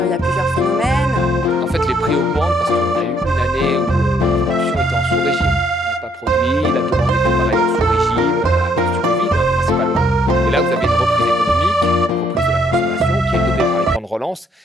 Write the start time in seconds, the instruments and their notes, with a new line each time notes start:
Already playing: nylon-string guitar F3 A#3 D4 F4
0.06 darbuka tek
0.19 upright bass F1, accordion C5, darbuka dum
0.37 darbuka tek
0.55 nylon-string guitar F3 A3 C4 F4, darbuka tek
0.60 accordion D5
0.70 darbuka tek
0.84 upright bass C2, accordion C5, darbuka dum
1.00 darbuka tek
1.16 nylon-string guitar F3 A3 C4 F4, darbuka tek
1.43 nylon-string guitar F3 A3 C4 F4, darbuka tek
1.47 accordion A#4
1.64 accordion A#4
1.69 upright bass A#1, darbuka dum
1.74 accordion A4
1.88 darbuka tek
2.07 nylon-string guitar F3 A#3 D4 F4, darbuka tek
2.11 accordion A#4
2.21 darbuka tek
2.34 upright bass F2, darbuka dum
2.40 accordion D5
2.52 darbuka tek
2.67 nylon-string guitar F3 A#3 D4 F4, darbuka tek
2.95 nylon-string guitar F3 A#3 D4 F4, darbuka tek
3.10 darbuka tek
3.16 accordion D5
3.21 upright bass F1, accordion C5, darbuka dum
3.41 darbuka tek
3.59 nylon-string guitar F3 A3 C4 F4, accordion D5, darbuka tek
3.74 darbuka tek
3.87 upright bass C2, accordion C5, darbuka dum
4.20 nylon-string guitar F3 A3 C4 F4, accordion D5, darbuka tek
4.46 nylon-string guitar F3 A3 C4 F4, accordion E5, darbuka tek
4.62 darbuka tek
4.75 upright bass F1, accordion F5, darbuka dum
4.94 darbuka tek
5.10 nylon-string guitar F3 A3 C4 F4
5.27 darbuka tek
5.40 upright bass C2, darbuka dum
6.27 upright bass F2, accordion C5, five-string banjo C5, darbuka dum
6.47 darbuka tek
6.63 nylon-string guitar F3 A3 C4 F4, accordion D5, five-string banjo D5, darbuka tek
6.80 darbuka tek
6.92 upright bass C2, accordion C5, five-string banjo C5, darbuka dum
6.99 five-string banjo D5, accordion D5
7.09 five-string banjo C5, accordion C5, darbuka tek
7.24 nylon-string guitar F3 A3 C4 F4, darbuka tek
7.51 nylon-string guitar F3 A3 C4 F4, five-string banjo A#4, accordion A#4, darbuka tek
7.72 accordion A#4, five-string banjo A#4
7.78 upright bass A#1, accordion A4, five-string banjo A4, darbuka dum
7.98 darbuka tek
8.16 nylon-string guitar F3 A#3 D4 F4, accordion A#4, five-string banjo A#4, darbuka tek
8.31 darbuka tek
8.44 upright bass F2, accordion C5, five-string banjo C5, darbuka dum
8.63 darbuka tek
8.76 nylon-string guitar F3 A#3 D4 F4, accordion A#4, five-string banjo A#4, darbuka tek
9.03 nylon-string guitar F3 A#3 D4 F4, accordion D5, five-string banjo D5, darbuka tek
9.31 upright bass F1, accordion C5, five-string banjo C5, darbuka dum
9.50 darbuka tek
9.68 nylon-string guitar F3 A3 C4 F4, five-string banjo A4, accordion A4
9.83 darbuka tek
9.95 upright bass C2, five-string banjo A#4, accordion A#4, darbuka dum
10.14 darbuka tek
10.27 nylon-string guitar F3 A3 C4 F4, five-string banjo C5, darbuka tek
10.32 accordion C5
10.55 nylon-string guitar F3 A3 C4 F4, five-string banjo C5, darbuka tek
10.59 accordion C5
10.71 darbuka tek
10.76 five-string banjo E5, accordion E5
10.82 upright bass A#1, five-string banjo D5, accordion D5, darbuka dum
11.03 darbuka tek
11.19 nylon-string guitar F3 A#3 D4 F4, darbuka tek
11.35 darbuka tek
11.47 upright bass F2, darbuka dum
11.65 darbuka tek
11.81 nylon-string guitar F3 A#3 D4 F4, darbuka tek
11.95 darbuka tek
12.09 nylon-string guitar F3 A#3 D4 F4, darbuka tek
12.23 darbuka tek
12.35 upright bass F1, five-string banjo E5, accordion E5, darbuka dum
12.71 nylon-string guitar F3 A3 C4 F4, accordion F5, five-string banjo F5, darbuka tek
12.88 darbuka tek
13.00 upright bass C2, five-string banjo E5, accordion E5, darbuka dum
13.18 darbuka tek
13.33 nylon-string guitar F3 A3 C4 F4, darbuka tek
13.60 nylon-string guitar F3 A3 C4 F4, five-string banjo D5, accordion D5, darbuka tek
13.74 darbuka tek
13.86 upright bass A#1, five-string banjo E5, accordion E5, darbuka dum